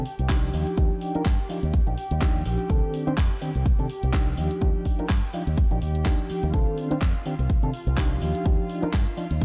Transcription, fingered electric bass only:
0.19 C2
0.54 D#2
0.77 D#2
1.15 muted fingered electric bass stroke
1.26 G2
1.63 D#2
1.87 A#1
2.11 D#2
2.46 A#1
2.70 C2
3.07 muted fingered electric bass stroke
3.18 F2
3.55 C2
3.79 C3
4.03 C2
4.38 D#2
4.62 D#2
4.99 muted fingered electric bass stroke
5.10 G2
5.47 D#2
5.71 A#1
5.82 D#2
6.30 muted fingered electric bass stroke
6.43 D#2
6.54 C2
6.91 muted fingered electric bass stroke
7.02 F2
7.39 C2
7.63 C3
7.87 C2
8.21 D#2
8.46 D#2
8.83 muted fingered electric bass stroke
8.94 G2
9.31 D#2

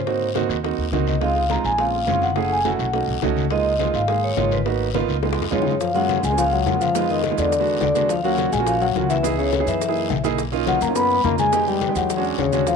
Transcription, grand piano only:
0.06 A#3 C4 D#4 F#4
0.34 A#3 C4 D#4 F#4
0.63 A#3 C4 D#4 F#4
0.92 A#3 C4 D#4 F#4
1.21 G#3 C4 D#4 F4
1.49 G#3 C4 D#4 F4
1.78 G#3 C4 C#4 F4
2.07 G#3 C4 C#4 F4
2.36 A3 C#4 E4 G#4
2.64 A3 C#4 E4 F#4
2.93 A3 C#4 D#4 F#4
3.22 A3 C#4 D#4 F#4
3.51 G#3 A#3 D#4 F4
3.79 G#3 A#3 D#4 F4
4.08 G#3 A#3 D#4 G#4
4.36 G#3 A#3 D#4 F4
4.65 A#3 B3 D#4 F#4
4.94 A#3 B3 D#4 F4
5.23 G#3 B3 D#4 F4
5.51 G#3 B3 D#4 F4
5.95 G#3 A#3 C#4 F4
6.30 G#3 A#3 C#4 F4
6.66 G#3 A#3 C#4 F4
6.95 G#3 B3 D#4 F4
7.30 G#3 B3 D#4 F4
7.59 G#3 B3 D4 F#4
7.95 G#3 B3 D4 F#4
8.23 A#3 C#4 F4 F#4
8.59 A#3 C#4 F4 F#4
8.95 A#3 C#4 F4 F#4
9.23 B3 D#4 E4 G#4
9.59 B3 D#4 E4 G#4
9.88 A#3 D#4 E4 G#4
10.24 A#3 D#4 E4 G#4
10.52 A#3 C#4 D#4 F4
10.88 A#3 C#4 D#4 F4
11.24 A#3 C#4 D#4 F4
11.52 G#3 B3 D#4 G4
11.88 G#3 B3 D#4 G4
12.17 G#3 C#4 D4 F#4
12.52 G#3 C#4 D4 F#4

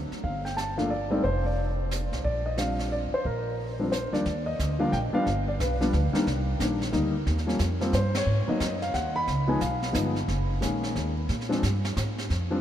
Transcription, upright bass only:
0.11 muted upright bass stroke
0.24 G1
1.24 F1
2.12 B1
2.24 A#1
3.12 muted upright bass stroke
3.25 A#1
4.13 muted upright bass stroke
4.25 D#2
4.59 D2
4.93 A#1
5.27 G1
5.60 B1
5.93 D2
6.13 muted upright bass stroke
6.27 C2
6.60 A#1
6.93 D2
7.26 D#2
7.59 F2
7.93 G2
8.26 G#2
8.47 muted upright bass stroke
8.60 F#2
8.94 D#2
9.28 C#2
9.61 B1
9.95 G1
10.28 F#1
10.62 A#1
10.95 D#2
11.29 A#2
11.63 G2
11.97 G#2
12.30 F2

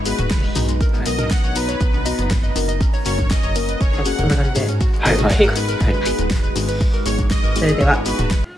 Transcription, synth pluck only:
0.06 G#3
0.19 F#4
0.31 G#3
0.44 G#3
0.56 D#4
0.69 G#3
0.81 A#4
0.94 B3
1.06 B3
1.19 A#4
1.31 B3
1.44 C#5
1.56 B3
1.69 C#5
1.81 B3
1.94 B3
2.05 D#5
2.18 B3
2.30 B3
2.43 D#5
2.55 B3
2.68 D#5
2.80 C#4
2.94 C#5
3.06 C#4
3.18 C#4
3.31 C#4
3.43 C#5
3.55 C#4
3.68 B4
3.80 C#4
3.93 G#4
4.05 C#4
4.18 A#4
4.30 C#4
4.43 C#4
4.55 C#5
4.69 C#4
4.81 F#4
4.93 G#3
5.05 G#3
5.18 F#4
5.30 G#3
5.43 A#4
5.55 G#3
5.68 A#4
5.81 G#3
5.94 G#3
6.06 B4
6.18 G#3
6.43 B4
6.56 G#3
6.69 B4
6.81 G#3
6.94 A#4
7.06 G#3
7.19 G#3
7.31 G#3
7.44 A#4
7.56 G#3
7.69 G#4
7.81 G#3
7.94 E4
8.06 G#3
8.19 F#4
8.31 G#3

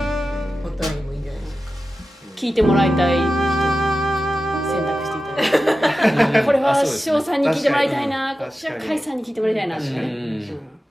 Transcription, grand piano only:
Already playing: F3 G#3 A#3 C4 D4
2.62 D#2 D#3 F3 G3 C4
4.53 D#4
4.61 G4
4.69 C5
4.78 D#5
4.88 G5
4.98 C6
5.11 D#6

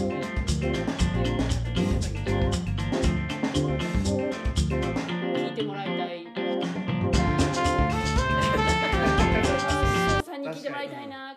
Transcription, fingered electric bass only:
0.49 D2
0.74 A1
1.00 G1
1.14 A#1
1.39 A#1
1.76 G2
1.91 G1
2.27 G1
2.66 G1
3.04 D2
3.56 D3
3.69 D2
3.95 G2
4.57 D2
4.83 A1
7.14 D2
7.27 D3
7.65 muted fingered electric bass stroke
7.79 D2
8.04 D2
8.29 D2
8.56 D2
9.06 D2
9.18 G1
9.32 F1
9.83 G1
10.07 G1

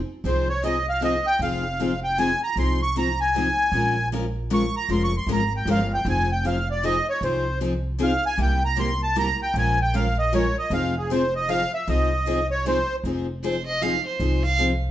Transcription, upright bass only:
0.24 C2
1.39 F1
2.56 C2
3.72 A#1
4.89 F1
5.27 G#1
5.65 G1
6.05 F1
7.21 C2
8.38 C2
9.54 A#1
10.70 F1
11.88 C2
13.04 F1
14.20 C2

